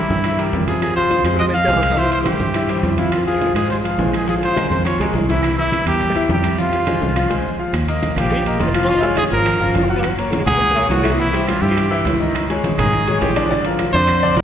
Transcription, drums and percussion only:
0.10 high conga, maracas
0.24 high bongo, high conga, high timbale, claves, maracas
0.39 high bongo, high conga, high timbale, maracas
0.53 high bongo, low bongo, high conga, low timbale, maracas
0.68 high bongo, high conga, high timbale, maracas
0.82 high bongo, high conga, high timbale, claves, maracas
0.97 high conga, maracas
1.10 high bongo, high conga, high timbale, low timbale, maracas
1.25 high conga, high timbale, claves, maracas
1.39 high bongo, high conga, maracas
1.54 high conga, high timbale, maracas
1.68 high bongo, low bongo, high conga, low timbale, maracas
1.83 high timbale, claves, maracas
1.97 high bongo, high conga, maracas
2.11 high bongo, high conga, high timbale, maracas
2.25 high bongo, high conga, high timbale, low timbale, claves, maracas
2.40 high conga, maracas
2.54 high bongo, high conga, high timbale, claves, maracas
2.69 high bongo, high conga, high timbale, maracas
2.83 high bongo, low bongo, high conga, low timbale, maracas
2.97 high bongo, high conga, high timbale, maracas
3.12 high bongo, high conga, high timbale, claves, maracas
3.26 high conga, maracas
3.41 high bongo, high conga, high timbale, low timbale, maracas
3.55 high conga, high timbale, claves, maracas
3.70 high bongo, high conga, maracas
3.84 high conga, high timbale, maracas
3.99 high bongo, low bongo, high conga, low timbale, maracas
4.13 high timbale, claves, maracas
4.28 high bongo, high conga, maracas
4.42 high bongo, high conga, high timbale, maracas
4.56 high bongo, high conga, high timbale, low timbale, claves, maracas
4.71 high conga, maracas
4.85 high bongo, high conga, high timbale, claves, maracas
4.99 high bongo, high conga, high timbale, maracas
5.14 high bongo, low bongo, high conga, low timbale, maracas
5.28 high bongo, high conga, high timbale, maracas
5.43 high bongo, high conga, high timbale, claves, maracas
5.58 high conga, maracas
5.72 high bongo, high conga, high timbale, low timbale, maracas
5.86 high conga, high timbale, claves, maracas
6.01 high bongo, high conga, maracas
6.15 high conga, high timbale, maracas
6.29 high bongo, low bongo, high conga, low timbale, maracas
6.44 high timbale, claves, maracas
6.58 high bongo, high conga, maracas
6.73 high bongo, high conga, high timbale, maracas
6.87 high bongo, high conga, high timbale, low timbale, claves, maracas
7.02 high conga, maracas
7.16 high bongo, high conga, high timbale, claves, maracas
7.31 high conga, high timbale, maracas
7.73 high bongo, high conga, high timbale, claves, maracas
7.88 high bongo, high conga, high timbale
8.02 high bongo, high conga, high timbale, low timbale, maracas
8.16 high bongo, high conga, low conga, high timbale, claves, maracas
8.31 high bongo, high conga, maracas
8.45 high bongo, high conga, high timbale, maracas
8.60 high bongo, low bongo, high conga, high timbale, low timbale, maracas
8.74 high conga, high timbale, claves, maracas
8.88 high bongo, high conga, maracas
9.03 high conga, high timbale
9.17 high bongo, high conga, high timbale, low timbale, claves, maracas
9.31 high bongo, high conga, maracas
9.46 high bongo, high conga, high timbale, claves, maracas
9.60 high bongo, high conga, maracas
9.74 high bongo, low bongo, high conga, high timbale, low timbale, maracas
9.89 high bongo, maracas
10.03 high bongo, high conga, high timbale, claves, maracas
10.18 high bongo, high conga, high timbale
10.32 high bongo, high conga, high timbale, low timbale, maracas
10.46 high bongo, high conga, low conga, high timbale, claves, maracas
10.61 high bongo, high conga, maracas
10.76 high bongo, high conga, high timbale
10.90 high bongo, low bongo, high conga, high timbale, low timbale, maracas
11.04 high conga, high timbale, claves, maracas
11.19 high bongo, high conga, maracas
11.34 high conga, high timbale
11.48 high bongo, high conga, high timbale, low timbale, claves, maracas
11.63 high bongo, high conga, maracas
11.77 high bongo, high conga, high timbale, claves, maracas
11.91 high bongo, high conga
12.05 high bongo, low bongo, high conga, high timbale, low timbale, maracas
12.20 high bongo, maracas
12.35 high bongo, high conga, high timbale, claves, maracas
12.49 high bongo, high conga, high timbale
12.64 high bongo, high conga, high timbale, low timbale, maracas
12.78 high bongo, high conga, low conga, high timbale, claves, maracas
12.93 high bongo, high conga, maracas
13.07 high bongo, high conga, high timbale, maracas
13.21 high bongo, low bongo, high conga, high timbale, low timbale, maracas
13.36 high conga, high timbale, claves, maracas
13.50 high bongo, high conga, maracas
13.64 high conga, high timbale, maracas
13.79 high bongo, high conga, high timbale, low timbale, claves, maracas
13.93 high bongo, high conga, maracas
14.07 high bongo, high conga, high timbale, claves, maracas
14.22 high bongo, high conga
14.36 high bongo, low bongo, high conga, high timbale, low timbale, maracas

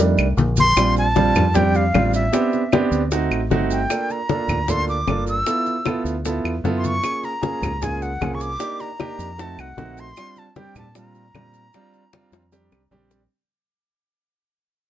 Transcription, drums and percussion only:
0.18 high conga, claves, maracas
0.37 cowbell, high conga, maracas
0.57 high conga, maracas
0.76 high bongo, high conga, claves, maracas
0.96 high bongo, high conga, maracas
1.16 high bongo, high conga, maracas
1.35 high conga, low conga, claves, maracas
1.55 high bongo, high conga, low conga, maracas
1.75 high bongo, high conga, maracas
1.94 high bongo, low bongo, high conga, claves, maracas
2.14 high bongo, maracas
2.33 high bongo, high conga, maracas
2.53 high bongo, high conga, maracas
2.72 high bongo, high conga, claves, maracas
2.92 maracas
3.11 high bongo, high conga, maracas
3.31 high bongo, high conga, claves, maracas
3.51 high bongo, low bongo, high conga, maracas
3.71 high bongo, maracas
3.90 high bongo, high conga, claves, maracas
4.10 high bongo, high conga, maracas
4.29 high bongo, high conga, maracas
4.49 high conga, low conga, claves, maracas
4.68 high bongo, high conga, low conga, maracas
4.88 high bongo, high conga, maracas
5.08 high bongo, low bongo, high conga, claves, maracas
5.27 high bongo, maracas
5.46 high bongo, high conga, maracas
5.66 high bongo, high conga, maracas
5.85 high bongo, high conga, claves, maracas
6.06 high conga, maracas
6.25 high bongo, high conga, maracas
6.45 high bongo, high conga, claves, maracas
6.65 high bongo, low bongo, high conga, maracas
6.84 high bongo, high conga, maracas
7.04 high bongo, high conga, claves, maracas
7.23 high bongo, high conga, maracas
7.43 high bongo, high conga, maracas
7.63 high conga, low conga, claves, maracas
7.82 high bongo, high conga, low conga, maracas
8.02 high bongo, high conga, maracas
8.21 high bongo, low bongo, high conga, claves, maracas
8.40 high bongo, maracas
8.60 high bongo, high conga, maracas
8.80 high bongo, high conga, maracas
9.00 high bongo, high conga, claves, maracas
9.19 high conga, maracas
9.39 high bongo, high conga, maracas
9.59 high bongo, high conga, claves, maracas
9.78 high bongo, low bongo, high conga, maracas
9.97 high bongo, maracas
10.17 high bongo, high conga, claves, maracas
10.36 high bongo, high conga, maracas
10.56 high bongo, high conga, maracas
10.75 high conga, low conga, claves, maracas
10.95 high bongo, maracas
11.15 high bongo, high conga, maracas
11.34 high bongo, low bongo, high conga, claves, maracas
11.54 high bongo, maracas
11.73 high bongo, high conga, maracas
11.93 high bongo, high conga, maracas
12.13 high bongo, high conga, claves, maracas
12.33 high bongo, high conga, maracas
12.52 low bongo, high conga, maracas
12.72 low bongo, high conga, claves, maracas
12.91 low bongo, high conga, maracas
13.11 low bongo, maracas

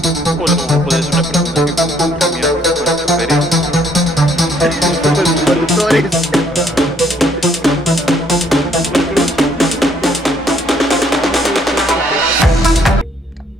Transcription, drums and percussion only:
0.03 tambourine
0.15 tambourine
0.25 tambourine
0.47 tambourine
0.58 tambourine
0.69 tambourine
0.90 tambourine
1.02 tambourine
1.12 tambourine
1.23 tambourine
1.34 tambourine
1.45 tambourine
1.56 tambourine
1.67 tambourine
1.77 tambourine
1.89 tambourine
1.99 tambourine
2.21 tambourine
2.32 tambourine
2.42 tambourine
2.64 tambourine
2.76 tambourine
2.86 tambourine
2.97 tambourine
3.08 tambourine
3.19 tambourine
3.30 tambourine
3.41 tambourine
3.51 tambourine
3.63 tambourine
3.73 tambourine
3.85 tambourine
3.95 tambourine
4.06 tambourine
4.17 tambourine
4.28 tambourine
4.38 tambourine
4.50 tambourine
4.60 tambourine
4.71 tambourine
4.82 tambourine
4.93 tambourine
5.03 tambourine
5.15 tambourine
5.25 tambourine
5.36 tambourine
5.47 kick, snare, closed hi-hat
5.69 open hi-hat
5.80 closed hi-hat
5.90 kick, snare, closed hi-hat
6.12 open hi-hat
6.23 closed hi-hat
6.34 kick, snare, closed hi-hat
6.56 open hi-hat
6.67 closed hi-hat
6.77 kick, snare, closed hi-hat
6.99 open hi-hat
7.10 closed hi-hat
7.21 kick, snare, closed hi-hat
7.43 open hi-hat
7.54 closed hi-hat
7.64 kick, snare, closed hi-hat
7.86 open hi-hat
7.98 closed hi-hat
8.08 kick, snare, closed hi-hat
8.30 kick, open hi-hat
8.41 closed hi-hat
8.51 kick, snare, closed hi-hat
8.73 open hi-hat
8.84 closed hi-hat
8.95 kick, snare, closed hi-hat
9.17 snare, open hi-hat
9.28 closed hi-hat
9.38 kick, snare, closed hi-hat
9.60 snare, open hi-hat
9.71 closed hi-hat
9.82 kick, snare, closed hi-hat
10.04 snare, open hi-hat
10.15 closed hi-hat
10.25 kick, snare, closed hi-hat
10.47 snare, open hi-hat
10.58 closed hi-hat
10.69 kick, snare, closed hi-hat
10.80 snare
10.90 snare, open hi-hat
11.02 snare, closed hi-hat
11.12 kick, snare, closed hi-hat
11.23 snare
11.34 snare, open hi-hat
11.45 snare, closed hi-hat
11.56 kick, snare, closed hi-hat
11.67 snare
11.77 kick, snare, open hi-hat
11.89 snare, closed hi-hat
12.43 kick, clap, closed hi-hat, crash, tambourine
12.64 open hi-hat, tambourine
12.76 closed hi-hat, tambourine
12.86 kick, clap, closed hi-hat, tambourine

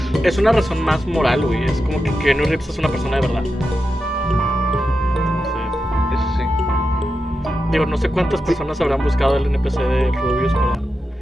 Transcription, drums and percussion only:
0.14 kick, cross-stick, closed hi-hat
0.37 closed hi-hat
0.53 kick, open hi-hat
0.76 closed hi-hat
0.91 kick, closed hi-hat
1.14 closed hi-hat
1.29 kick, open hi-hat
1.52 closed hi-hat
1.68 kick, cross-stick, closed hi-hat
1.91 closed hi-hat
2.07 kick, open hi-hat
2.45 kick, closed hi-hat
2.68 closed hi-hat
2.83 kick, open hi-hat
3.07 closed hi-hat
3.22 kick, cross-stick, closed hi-hat
3.45 closed hi-hat
3.61 kick, open hi-hat

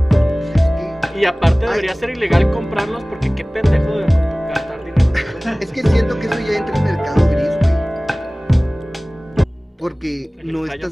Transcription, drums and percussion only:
0.11 kick, closed hi-hat
0.55 kick, closed hi-hat
1.03 cross-stick, closed hi-hat
1.44 kick, closed hi-hat
1.88 closed hi-hat
2.33 kick, closed hi-hat
2.79 cross-stick, closed hi-hat
3.22 closed hi-hat
3.64 kick, closed hi-hat
4.08 kick, closed hi-hat
4.55 cross-stick, closed hi-hat
4.97 kick, closed hi-hat
5.41 closed hi-hat
5.86 kick, closed hi-hat
6.32 cross-stick, closed hi-hat
6.75 closed hi-hat
7.17 kick, closed hi-hat
7.61 kick, closed hi-hat
8.09 cross-stick, closed hi-hat
8.50 kick, closed hi-hat
8.95 closed hi-hat
9.39 kick, closed hi-hat

